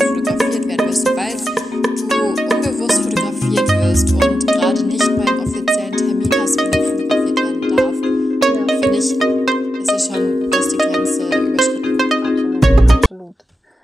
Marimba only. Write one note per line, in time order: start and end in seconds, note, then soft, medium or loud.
0.00 0.37 A#3 medium
0.00 0.37 C4 medium
0.00 0.37 C#4 medium
0.00 0.37 G#4 loud
0.40 0.76 A#3 medium
0.40 0.76 C4 medium
0.40 0.76 C#4 medium
0.40 0.76 G#4 medium
0.78 1.03 A#3 medium
0.78 1.03 C4 medium
0.78 1.03 F#4 medium
0.78 1.03 G#4 medium
1.72 1.91 A#3 medium
1.72 1.91 C4 medium
1.72 1.91 F#4 medium
1.72 1.91 G#4 medium
2.10 2.47 A#3 medium
2.10 2.47 C#4 medium
2.10 2.47 D#4 medium
2.10 2.48 F#4 loud
2.51 2.70 A#3 medium
2.51 2.70 C#4 medium
2.51 2.70 D#4 medium
2.51 2.70 F#4 medium
2.89 3.09 G#3 medium
2.89 3.09 C4 medium
2.89 3.10 D#4 medium
2.89 3.10 F4 medium
3.41 3.62 G#3 medium
3.41 3.62 C4 medium
3.41 3.62 D#4 medium
3.41 3.62 F4 medium
3.82 4.01 G#3 medium
3.82 4.01 C4 medium
3.82 4.02 D#4 medium
3.82 4.02 F4 medium
4.20 4.58 A#3 loud
4.20 4.58 C4 medium
4.20 4.58 C#4 medium
4.20 4.58 G#4 loud
4.61 4.97 A#3 medium
4.61 4.97 C4 medium
4.61 4.97 C#4 medium
4.61 4.97 G#4 medium
4.99 5.24 A#3 medium
4.99 5.24 C4 medium
4.99 5.24 F#4 medium
4.99 5.24 G#4 medium
5.93 6.12 A#3 medium
5.93 6.12 C4 medium
5.93 6.12 F#4 medium
5.93 6.12 G#4 medium
6.31 6.68 C#4 loud
6.31 6.68 D#4 medium
6.31 6.68 F#4 medium
6.31 6.69 A#4 loud
6.72 6.91 C#4 medium
6.72 6.91 D#4 medium
6.72 6.91 F#4 medium
6.72 6.91 A#4 medium
7.10 7.30 C4 medium
7.10 7.30 D#4 medium
7.10 7.30 F4 medium
7.10 7.31 G#4 medium
7.62 7.83 C4 medium
7.62 7.83 D#4 medium
7.62 7.83 F4 medium
7.62 7.83 G#4 medium
8.03 8.22 C4 medium
8.03 8.22 D#4 medium
8.03 8.23 F4 medium
8.03 8.23 G#4 medium
8.41 8.79 C4 loud
8.41 8.79 C#4 medium
8.41 8.79 G#4 medium
8.41 8.79 A#4 loud
8.82 9.18 C4 medium
8.82 9.18 C#4 medium
8.82 9.18 G#4 medium
8.82 9.18 A#4 medium
9.20 9.45 C4 medium
9.20 9.45 F#4 medium
9.20 9.45 G#4 medium
9.20 9.45 A#4 medium
10.14 10.33 C4 medium
10.14 10.33 F#4 medium
10.14 10.33 G#4 medium
10.14 10.33 A#4 medium
10.52 10.89 C#4 medium
10.52 10.89 D#4 medium
10.52 10.89 F#4 medium
10.52 10.90 A#4 loud
10.93 11.12 C#4 medium
10.93 11.12 D#4 medium
10.93 11.12 F#4 medium
10.93 11.12 A#4 medium
11.31 11.51 C4 medium
11.31 11.52 D#4 medium
11.31 11.52 F4 medium
11.31 11.52 G#4 medium
11.84 12.04 C4 medium
11.84 12.04 D#4 medium
11.84 12.04 F4 medium
11.84 12.04 G#4 medium
12.24 12.43 C4 medium
12.24 12.44 D#4 medium
12.24 12.44 F4 medium
12.24 12.44 G#4 medium
12.62 13.00 C4 medium
12.62 13.00 C#4 medium
12.62 13.00 G#4 medium
12.62 13.00 A#4 loud